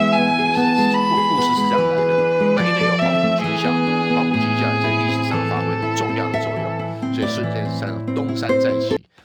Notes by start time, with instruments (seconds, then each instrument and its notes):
Already playing: nylon-string guitar E3 G#3, violin E5
0.13 violin G#5
0.18 nylon-string guitar B3
0.39 nylon-string guitar G#4
0.55 nylon-string guitar B3, violin A5
0.78 nylon-string guitar G#3
0.94 violin B5
1.17 nylon-string guitar G#4
1.37 nylon-string guitar B3
1.57 nylon-string guitar G#3
1.75 nylon-string guitar E3, violin B4
1.98 nylon-string guitar G#4
2.18 nylon-string guitar D4
2.40 nylon-string guitar G#3
2.57 nylon-string guitar F3, violin D5
2.81 nylon-string guitar A4
2.99 nylon-string guitar C4, violin E5
3.23 nylon-string guitar A3
3.42 nylon-string guitar E3, violin G#4
3.64 nylon-string guitar B3
3.87 nylon-string guitar D4
4.10 nylon-string guitar B3
4.34 nylon-string guitar A2, violin G#4
4.59 nylon-string guitar C4
4.84 nylon-string guitar E4
5.08 nylon-string guitar C4
5.31 nylon-string guitar E3, violin A4
5.56 nylon-string guitar C4
5.82 nylon-string guitar E4
6.09 nylon-string guitar C4
6.34 nylon-string guitar E5
6.56 nylon-string guitar E3
6.79 nylon-string guitar E4
7.02 nylon-string guitar C4
7.22 nylon-string guitar A2 D5
7.43 nylon-string guitar E3
7.65 nylon-string guitar C4
7.87 nylon-string guitar E4
8.07 nylon-string guitar C4
8.28 nylon-string guitar E4
8.49 nylon-string guitar C4 C5
8.69 nylon-string guitar E4
8.90 nylon-string guitar C4 A4